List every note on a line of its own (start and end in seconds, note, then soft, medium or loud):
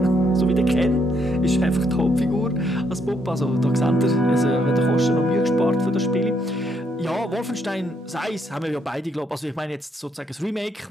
0.00 2.39 C2 medium
0.00 2.40 D3 medium
0.00 2.40 F#3 medium
0.00 2.39 B3 medium
0.00 2.39 F#4 medium
0.00 2.38 B4 medium
2.41 6.97 C3 medium
2.58 7.15 G3 medium
2.75 7.31 B3 medium
2.90 7.47 E4 medium
3.07 7.58 B4 medium